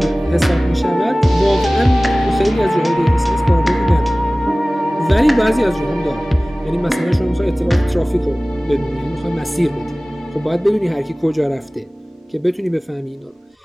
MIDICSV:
0, 0, Header, 1, 7, 480
1, 0, Start_track
1, 0, Key_signature, -2, "major"
1, 0, Tempo, 810811
1, 728, Time_signature, 4, 2, 24, 8
1, 8026, End_track
2, 0, Start_track
2, 0, Title_t, "Soft synth lead"
2, 0, Program_c, 0, 80
2, 0, Note_on_c, 0, 74, 90
2, 227, Note_off_c, 0, 74, 0
2, 490, Note_on_c, 0, 81, 109
2, 970, Note_on_c, 0, 79, 104
2, 979, Note_off_c, 0, 81, 0
2, 1449, Note_off_c, 0, 79, 0
2, 1530, Note_on_c, 0, 81, 100
2, 1689, Note_on_c, 0, 82, 98
2, 1698, Note_off_c, 0, 81, 0
2, 4089, Note_off_c, 0, 82, 0
2, 8026, End_track
3, 0, Start_track
3, 0, Title_t, "Synth keys"
3, 0, Program_c, 1, 88
3, 0, Control_c, 1, 64, 127
3, 0, Note_on_c, 1, 55, 82
3, 0, Note_on_c, 1, 62, 88
3, 0, Note_on_c, 1, 63, 88
3, 0, Note_on_c, 1, 65, 84
3, 0, Note_on_c, 1, 70, 105
3, 5, Note_off_c, 1, 62, 0
3, 5, Note_on_c, 1, 62, 80
3, 11, Note_off_c, 1, 63, 0
3, 11, Note_on_c, 1, 63, 75
3, 17, Note_off_c, 1, 65, 0
3, 17, Note_on_c, 1, 65, 79
3, 22, Note_off_c, 1, 70, 0
3, 22, Note_on_c, 1, 70, 93
3, 241, Note_on_c, 1, 59, 96
3, 244, Note_off_c, 1, 55, 0
3, 245, Note_off_c, 1, 63, 0
3, 246, Note_off_c, 1, 62, 0
3, 247, Note_on_c, 1, 61, 85
3, 252, Note_off_c, 1, 65, 0
3, 252, Note_on_c, 1, 63, 83
3, 255, Note_off_c, 1, 70, 0
3, 255, Control_c, 1, 64, 0
3, 258, Note_on_c, 1, 66, 86
3, 264, Note_on_c, 1, 70, 104
3, 349, Control_c, 1, 64, 127
3, 657, Note_off_c, 1, 59, 0
3, 659, Note_off_c, 1, 61, 0
3, 662, Note_off_c, 1, 63, 0
3, 665, Note_off_c, 1, 66, 0
3, 668, Note_off_c, 1, 70, 0
3, 720, Note_on_c, 1, 69, 75
3, 725, Note_on_c, 1, 60, 68
3, 732, Note_on_c, 1, 62, 65
3, 737, Control_c, 1, 64, 0
3, 738, Note_on_c, 1, 65, 67
3, 743, Note_on_c, 1, 70, 84
3, 835, Control_c, 1, 64, 127
3, 1136, Note_off_c, 1, 69, 0
3, 1139, Note_off_c, 1, 60, 0
3, 1142, Note_off_c, 1, 62, 0
3, 1145, Note_off_c, 1, 65, 0
3, 1147, Note_off_c, 1, 70, 0
3, 1199, Note_on_c, 1, 58, 73
3, 1206, Note_on_c, 1, 60, 65
3, 1210, Note_on_c, 1, 62, 63
3, 1216, Note_on_c, 1, 65, 66
3, 1222, Note_on_c, 1, 70, 83
3, 2023, Note_off_c, 1, 58, 0
3, 2026, Note_off_c, 1, 60, 0
3, 2029, Note_off_c, 1, 62, 0
3, 2032, Note_off_c, 1, 65, 0
3, 2035, Note_off_c, 1, 70, 0
3, 2158, Note_on_c, 1, 56, 70
3, 2163, Note_on_c, 1, 60, 65
3, 2169, Note_on_c, 1, 62, 62
3, 2175, Note_on_c, 1, 65, 67
3, 2177, Control_c, 1, 64, 0
3, 2180, Note_on_c, 1, 68, 65
3, 2216, Note_off_c, 1, 68, 0
3, 2219, Note_on_c, 1, 70, 78
3, 2285, Control_c, 1, 64, 127
3, 2575, Note_off_c, 1, 56, 0
3, 2578, Note_off_c, 1, 60, 0
3, 2581, Note_off_c, 1, 62, 0
3, 2584, Note_off_c, 1, 65, 0
3, 2606, Note_off_c, 1, 70, 0
3, 2638, Note_on_c, 1, 55, 83
3, 2645, Note_on_c, 1, 62, 80
3, 2650, Note_on_c, 1, 63, 79
3, 2656, Control_c, 1, 64, 0
3, 2656, Note_on_c, 1, 65, 77
3, 2661, Note_on_c, 1, 70, 95
3, 2748, Control_c, 1, 64, 127
3, 3055, Note_off_c, 1, 55, 0
3, 3058, Note_off_c, 1, 62, 0
3, 3061, Note_off_c, 1, 63, 0
3, 3064, Note_off_c, 1, 65, 0
3, 3067, Note_off_c, 1, 70, 0
3, 3119, Note_on_c, 1, 55, 82
3, 3125, Note_on_c, 1, 62, 75
3, 3129, Note_on_c, 1, 63, 74
3, 3136, Note_on_c, 1, 65, 73
3, 3141, Note_on_c, 1, 70, 97
3, 3943, Note_off_c, 1, 55, 0
3, 3946, Note_off_c, 1, 62, 0
3, 3948, Note_off_c, 1, 63, 0
3, 3952, Note_off_c, 1, 65, 0
3, 3954, Note_off_c, 1, 70, 0
3, 4079, Note_on_c, 1, 59, 84
3, 4084, Note_on_c, 1, 61, 78
3, 4091, Note_on_c, 1, 63, 76
3, 4095, Control_c, 1, 64, 0
3, 4095, Note_on_c, 1, 66, 73
3, 4101, Note_on_c, 1, 70, 90
3, 4200, Control_c, 1, 64, 127
3, 4495, Note_off_c, 1, 59, 0
3, 4498, Note_off_c, 1, 61, 0
3, 4501, Note_off_c, 1, 63, 0
3, 4504, Note_off_c, 1, 66, 0
3, 4506, Note_off_c, 1, 70, 0
3, 4525, Note_on_c, 1, 58, 78
3, 4546, Note_on_c, 1, 60, 68
3, 4570, Note_on_c, 1, 62, 68
3, 4576, Control_c, 1, 64, 0
3, 4592, Note_on_c, 1, 65, 68
3, 4614, Note_on_c, 1, 69, 83
3, 4681, Control_c, 1, 64, 127
3, 7137, Note_off_c, 1, 58, 0
3, 7159, Note_off_c, 1, 60, 0
3, 7183, Note_off_c, 1, 62, 0
3, 7205, Note_off_c, 1, 65, 0
3, 7227, Note_off_c, 1, 69, 0
3, 7976, Control_c, 1, 64, 0
3, 8026, End_track
4, 0, Start_track
4, 0, Title_t, "String section"
4, 0, Program_c, 2, 48
4, 0, Note_on_c, 2, 51, 79
4, 0, Note_on_c, 2, 67, 94
4, 0, Note_on_c, 2, 74, 73
4, 233, Note_off_c, 2, 67, 0
4, 233, Note_off_c, 2, 74, 0
4, 245, Note_on_c, 2, 70, 82
4, 246, Note_on_c, 2, 59, 71
4, 708, Note_off_c, 2, 51, 0
4, 722, Note_off_c, 2, 59, 0
4, 722, Note_off_c, 2, 70, 0
4, 726, Note_on_c, 2, 50, 77
4, 726, Note_on_c, 2, 58, 70
4, 726, Note_on_c, 2, 65, 81
4, 2152, Note_off_c, 2, 65, 0
4, 2153, Note_off_c, 2, 58, 0
4, 2169, Note_on_c, 2, 58, 61
4, 2170, Note_on_c, 2, 68, 71
4, 2628, Note_off_c, 2, 50, 0
4, 2644, Note_off_c, 2, 58, 0
4, 2644, Note_off_c, 2, 68, 0
4, 2648, Note_on_c, 2, 67, 79
4, 2649, Note_on_c, 2, 51, 77
4, 2649, Note_on_c, 2, 74, 67
4, 4074, Note_off_c, 2, 67, 0
4, 4074, Note_off_c, 2, 74, 0
4, 4087, Note_on_c, 2, 70, 72
4, 4088, Note_on_c, 2, 59, 62
4, 4550, Note_off_c, 2, 51, 0
4, 4563, Note_off_c, 2, 59, 0
4, 4563, Note_off_c, 2, 70, 0
4, 4568, Note_on_c, 2, 69, 79
4, 4569, Note_on_c, 2, 50, 68
4, 4570, Note_on_c, 2, 58, 65
4, 6938, Note_off_c, 2, 69, 0
4, 6939, Note_off_c, 2, 50, 0
4, 6939, Note_off_c, 2, 58, 0
4, 8026, End_track
5, 0, Start_track
5, 0, Title_t, "808-style bass"
5, 0, Program_c, 3, 38
5, 0, Note_on_c, 3, 27, 108
5, 141, Note_on_c, 3, 39, 102
5, 150, Note_off_c, 3, 27, 0
5, 244, Note_off_c, 3, 39, 0
5, 250, Note_on_c, 3, 35, 112
5, 480, Note_off_c, 3, 35, 0
5, 730, Note_on_c, 3, 34, 103
5, 973, Note_on_c, 3, 38, 96
5, 982, Note_off_c, 3, 34, 0
5, 1094, Note_off_c, 3, 38, 0
5, 1100, Note_on_c, 3, 34, 94
5, 1560, Note_off_c, 3, 34, 0
5, 1819, Note_on_c, 3, 34, 96
5, 2049, Note_off_c, 3, 34, 0
5, 2059, Note_on_c, 3, 34, 97
5, 2289, Note_off_c, 3, 34, 0
5, 2300, Note_on_c, 3, 34, 94
5, 2635, Note_off_c, 3, 34, 0
5, 3020, Note_on_c, 3, 27, 103
5, 3715, Note_off_c, 3, 27, 0
5, 3740, Note_on_c, 3, 27, 99
5, 3982, Note_on_c, 3, 26, 96
5, 3990, Note_off_c, 3, 27, 0
5, 4085, Note_off_c, 3, 26, 0
5, 4219, Note_on_c, 3, 35, 93
5, 4555, Note_off_c, 3, 35, 0
5, 4570, Note_on_c, 3, 34, 99
5, 6939, Note_off_c, 3, 34, 0
5, 8026, End_track
6, 0, Start_track
6, 0, Title_t, "Downlifter"
6, 0, Program_c, 4, 103
6, 728, Note_on_c, 4, 60, 85
6, 4568, Note_off_c, 4, 60, 0
6, 8026, End_track
7, 0, Start_track
7, 0, Title_t, "Drums"
7, 8, Note_on_c, 9, 42, 71
7, 68, Note_off_c, 9, 42, 0
7, 249, Note_on_c, 9, 42, 68
7, 255, Note_on_c, 9, 39, 123
7, 309, Note_off_c, 9, 42, 0
7, 315, Note_off_c, 9, 39, 0
7, 728, Note_on_c, 9, 36, 107
7, 728, Note_on_c, 9, 42, 71
7, 787, Note_off_c, 9, 36, 0
7, 787, Note_off_c, 9, 42, 0
7, 971, Note_on_c, 9, 42, 70
7, 1030, Note_off_c, 9, 42, 0
7, 1098, Note_on_c, 9, 36, 93
7, 1157, Note_off_c, 9, 36, 0
7, 1205, Note_on_c, 9, 42, 71
7, 1212, Note_on_c, 9, 26, 104
7, 1264, Note_off_c, 9, 42, 0
7, 1271, Note_off_c, 9, 26, 0
7, 1451, Note_on_c, 9, 42, 66
7, 1510, Note_off_c, 9, 42, 0
7, 1687, Note_on_c, 9, 42, 73
7, 1746, Note_off_c, 9, 42, 0
7, 1818, Note_on_c, 9, 36, 89
7, 1877, Note_off_c, 9, 36, 0
7, 1927, Note_on_c, 9, 42, 68
7, 1986, Note_off_c, 9, 42, 0
7, 2057, Note_on_c, 9, 36, 89
7, 2117, Note_off_c, 9, 36, 0
7, 2168, Note_on_c, 9, 42, 63
7, 2174, Note_on_c, 9, 26, 111
7, 2228, Note_off_c, 9, 42, 0
7, 2234, Note_off_c, 9, 26, 0
7, 2298, Note_on_c, 9, 36, 90
7, 2357, Note_off_c, 9, 36, 0
7, 2403, Note_on_c, 9, 42, 61
7, 2462, Note_off_c, 9, 42, 0
7, 3018, Note_on_c, 9, 36, 92
7, 3077, Note_off_c, 9, 36, 0
7, 3133, Note_on_c, 9, 26, 111
7, 3192, Note_off_c, 9, 26, 0
7, 3738, Note_on_c, 9, 36, 93
7, 3798, Note_off_c, 9, 36, 0
7, 4095, Note_on_c, 9, 26, 110
7, 4154, Note_off_c, 9, 26, 0
7, 4218, Note_on_c, 9, 36, 93
7, 4277, Note_off_c, 9, 36, 0
7, 4568, Note_on_c, 9, 36, 93
7, 4568, Note_on_c, 9, 39, 80
7, 4568, Note_on_c, 9, 43, 93
7, 4627, Note_off_c, 9, 36, 0
7, 4628, Note_off_c, 9, 39, 0
7, 4628, Note_off_c, 9, 43, 0
7, 8026, End_track
0, 0, End_of_file